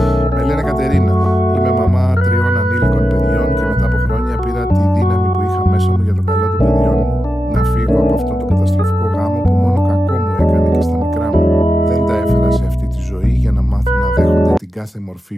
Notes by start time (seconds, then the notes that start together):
0.00 B1 D#3 A3 C#4 A4
0.32 C#4 A4
0.63 A3 F#4
0.93 F#2 A3 F#4
1.25 A3 F#4
1.55 A3 F#4
1.87 F#2
2.17 A#4
2.21 B4
2.82 B1 D#3 A3 C#4
3.77 B1
4.09 A4
4.39 F#4
4.70 F#2 D4
5.02 F#4
5.34 F#4
5.66 F#2
6.28 A4
6.59 B1 D#3 A3 C#4 D4
6.93 B3
7.24 D4
7.54 B1 A4
7.88 D#3 A3 C#4 D4
8.19 B3
8.50 F#2 D4
8.79 G#4
8.84 A4
9.14 D4
9.45 F#2 B3
9.77 D4
10.09 A4
10.39 E2 F#3 G#3 D4
10.72 B3
11.01 D4
11.33 E2 F#3 G#3 D4 E4
12.29 B1
13.23 B1
13.86 B4
14.17 E2 F#3 G#3 D4
14.51 B3